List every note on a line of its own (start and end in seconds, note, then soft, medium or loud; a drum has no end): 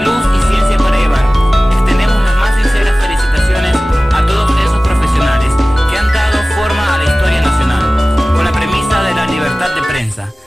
0.00 1.14 D3 medium
0.00 0.97 A3 medium
0.00 0.42 F#4 medium
0.05 0.22 A1 medium
0.05 1.50 F#3 medium
0.05 0.24 A4 medium
0.05 0.41 E6 medium
0.05 snare loud
0.05 closed hi-hat medium
0.23 0.40 F#2 medium
0.23 0.78 E4 medium
0.23 0.61 C#5 medium
0.23 closed hi-hat medium
0.41 1.07 D2 medium
0.41 1.15 F#4 medium
0.41 0.80 E6 medium
0.41 kick loud
0.41 snare soft
0.41 closed hi-hat loud
0.60 1.15 A2 medium
0.60 0.98 D5 medium
0.60 closed hi-hat medium
0.78 0.87 C#4 medium
0.78 1.14 C#6 medium
0.78 snare loud
0.78 closed hi-hat medium
0.87 1.52 E4 medium
0.97 1.56 C#4 medium
0.97 1.17 B4 medium
0.97 snare soft
0.97 closed hi-hat medium
1.15 1.32 C#2 medium
1.15 1.50 D3 medium
1.15 1.53 F#4 medium
1.15 1.53 A4 medium
1.15 kick loud
1.15 closed hi-hat medium
1.34 1.51 A1 medium
1.34 1.54 C#6 medium
1.34 kick medium
1.34 snare soft
1.34 closed hi-hat medium
1.53 2.18 B1 medium
1.53 2.45 B2 medium
1.53 2.27 A4 medium
1.53 1.71 E5 loud
1.53 2.10 E6 loud
1.53 kick loud
1.53 closed hi-hat medium
1.71 2.08 A4 medium
1.71 closed hi-hat medium
1.90 3.35 F#3 medium
1.90 snare loud
1.90 closed hi-hat medium
2.08 2.64 C#4 medium
2.08 2.26 B4 medium
2.08 2.25 F#6 medium
2.08 closed hi-hat medium
2.26 3.39 A4 medium
2.26 2.44 C#5 medium
2.26 2.44 F#6 medium
2.26 closed hi-hat medium
2.44 3.37 F#2 medium
2.44 2.64 A4 medium
2.44 2.63 A6 medium
2.44 closed hi-hat medium
2.63 3.93 C#4 medium
2.63 2.81 B4 medium
2.63 3.20 G#6 loud
2.63 snare loud
2.63 closed hi-hat medium
2.81 4.67 A3 medium
2.81 2.99 G#4 medium
2.81 snare soft
2.81 closed hi-hat medium
2.99 3.18 C#3 medium
2.99 3.18 A4 medium
2.99 closed hi-hat medium
3.18 3.37 B2 medium
3.18 3.36 B4 medium
3.18 3.37 F#6 medium
3.18 closed hi-hat medium
3.36 3.46 A1 medium
3.36 4.29 A2 medium
3.36 4.10 G#4 medium
3.36 3.55 C#5 medium
3.36 3.76 F#6 medium
3.36 kick loud
3.36 closed hi-hat medium
3.55 3.72 A1 medium
3.55 3.74 E5 medium
3.55 closed hi-hat medium
3.73 3.90 E2 medium
3.73 5.59 E3 medium
3.73 3.91 A4 medium
3.73 4.09 E6 medium
3.73 snare loud
3.73 closed hi-hat medium
3.92 4.08 C#2 loud
3.92 4.49 E4 medium
3.92 4.29 B4 medium
3.92 snare soft
3.92 closed hi-hat medium
4.11 4.76 A1 medium
4.11 4.21 F#4 medium
4.11 4.50 E6 medium
4.11 kick loud
4.11 closed hi-hat medium
4.21 4.85 G#4 medium
4.29 4.84 A2 medium
4.29 4.66 C#5 medium
4.29 closed hi-hat medium
4.47 5.25 E4 medium
4.47 4.82 C#6 medium
4.47 snare medium
4.47 closed hi-hat medium
4.65 6.51 C#4 medium
4.65 4.84 B4 medium
4.65 closed hi-hat medium
4.85 5.01 G#1 medium
4.85 5.20 A2 medium
4.85 5.20 G#4 medium
4.85 kick loud
4.85 closed hi-hat medium
5.02 5.20 E2 medium
5.02 5.22 C#6 medium
5.02 kick medium
5.15 kick medium
5.20 5.87 F#1 medium
5.20 6.68 F#2 medium
5.20 5.96 A4 medium
5.20 5.40 E5 medium
5.20 5.72 E6 medium
5.20 kick medium
5.20 closed hi-hat medium
5.40 5.77 A4 medium
5.40 closed hi-hat medium
5.58 7.42 F#3 medium
5.58 snare loud
5.58 closed hi-hat medium
5.76 6.33 E4 medium
5.76 5.96 B4 medium
5.76 5.94 F#6 medium
5.76 closed hi-hat medium
5.96 6.69 A4 medium
5.96 6.14 C#5 medium
5.96 6.10 F#6 medium
5.96 closed hi-hat loud
6.09 6.14 B6 medium
6.13 7.04 C#3 medium
6.13 6.32 A4 medium
6.13 6.33 A6 medium
6.13 snare soft
6.13 closed hi-hat medium
6.32 7.09 E4 medium
6.32 6.50 B4 medium
6.32 6.84 G#6 medium
6.32 snare loud
6.32 closed hi-hat medium
6.51 8.36 A3 medium
6.51 6.69 A4 medium
6.51 closed hi-hat medium
6.69 7.06 F#2 medium
6.69 7.07 A4 medium
6.69 6.87 B4 medium
6.69 snare soft
6.69 closed hi-hat loud
6.87 7.06 C#5 medium
6.87 7.07 F#6 medium
6.87 snare soft
6.87 closed hi-hat medium
7.06 7.15 D2 medium
7.06 8.52 D3 medium
7.06 7.81 F#4 medium
7.06 7.24 D5 loud
7.06 7.46 F#6 loud
7.06 kick loud
7.06 closed hi-hat medium
7.24 7.41 D2 medium
7.24 7.43 E5 medium
7.24 closed hi-hat medium
7.42 7.60 A1 medium
7.42 9.27 F#3 medium
7.42 7.62 A4 medium
7.42 7.78 E6 medium
7.42 snare loud
7.42 closed hi-hat medium
7.61 7.78 F#2 loud
7.61 7.70 C#4 medium
7.61 7.98 C#5 medium
7.61 closed hi-hat medium
7.70 8.17 E4 medium
7.81 8.46 D2 medium
7.81 8.53 F#4 medium
7.81 8.15 E6 medium
7.81 kick loud
7.81 snare soft
7.81 closed hi-hat medium
7.98 8.54 A2 medium
7.98 8.35 D5 medium
7.98 closed hi-hat medium
8.17 9.30 E4 medium
8.17 8.52 C#6 medium
8.17 snare loud
8.17 closed hi-hat medium
8.35 8.89 C#4 medium
8.35 8.54 B4 medium
8.35 snare soft
8.35 closed hi-hat medium
8.53 8.71 C#2 medium
8.53 8.88 D3 medium
8.53 8.90 F#4 medium
8.53 8.91 A4 medium
8.53 kick loud
8.53 closed hi-hat medium
8.72 8.89 C#2 medium
8.72 8.91 C#6 medium
8.72 kick medium
8.72 closed hi-hat medium
8.90 9.56 B1 loud
8.90 9.82 B2 medium
8.90 9.64 A4 medium
8.90 9.09 E5 medium
8.90 9.48 E6 loud
8.90 kick loud
8.90 closed hi-hat medium
9.08 9.44 A4 medium
9.08 snare soft
9.08 closed hi-hat medium
9.27 9.98 F#3 medium
9.27 snare loud
9.27 closed hi-hat medium
9.45 9.98 C#4 medium
9.45 9.64 B4 medium
9.45 9.56 F#6 medium
9.45 closed hi-hat medium
9.64 9.72 F#4 medium
9.64 9.82 C#5 medium
9.64 9.84 F#6 medium
9.64 closed hi-hat loud
9.72 9.98 A4 medium
9.82 9.98 F#2 medium
9.82 9.98 A4 medium
9.82 9.98 A6 medium
9.82 closed hi-hat medium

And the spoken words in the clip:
Luz y Ciencia para Llevar, extendemos las más sinceras felicitaciones a todos esos profesionales que han dado forma a la historia nacional, con la premisa de la libertad de prensa,